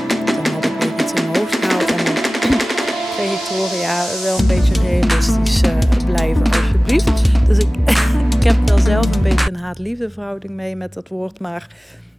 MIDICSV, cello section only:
0, 0, Header, 1, 2, 480
1, 0, Start_track
1, 0, Key_signature, 0, "minor"
1, 0, Tempo, 357143
1, 144, Time_signature, 4, 2, 24, 8
1, 12741, End_track
2, 0, Start_track
2, 0, Title_t, "Cello section"
2, 0, Program_c, 0, 48
2, 0, Note_on_c, 0, 48, 76
2, 0, Note_on_c, 0, 55, 70
2, 0, Note_on_c, 0, 62, 73
2, 0, Note_on_c, 0, 64, 88
2, 2023, Note_off_c, 0, 48, 0
2, 2023, Note_off_c, 0, 62, 0
2, 2026, Note_off_c, 0, 55, 0
2, 2063, Note_on_c, 0, 50, 84
2, 2063, Note_on_c, 0, 65, 90
2, 2064, Note_on_c, 0, 57, 77
2, 5849, Note_off_c, 0, 64, 0
2, 5865, Note_off_c, 0, 50, 0
2, 5865, Note_off_c, 0, 57, 0
2, 5865, Note_off_c, 0, 65, 0
2, 5904, Note_on_c, 0, 57, 75
2, 5906, Note_on_c, 0, 48, 84
2, 5906, Note_on_c, 0, 59, 89
2, 9705, Note_off_c, 0, 57, 0
2, 9706, Note_off_c, 0, 48, 0
2, 9706, Note_off_c, 0, 59, 0
2, 9740, Note_on_c, 0, 53, 75
2, 9740, Note_on_c, 0, 59, 94
2, 9743, Note_on_c, 0, 50, 84
2, 12741, Note_off_c, 0, 50, 0
2, 12741, Note_off_c, 0, 53, 0
2, 12741, Note_off_c, 0, 59, 0
2, 12741, End_track
0, 0, End_of_file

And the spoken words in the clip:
Dan had ik weer iets in mijn hoofd gehaald en dan kreeg ik te horen: ja, wel een beetje realistisch uh, blijven, alsjeblieft. Dus ik, ik heb daar zelf een beetje een haat-liefde verhouding mee met dat woord, maar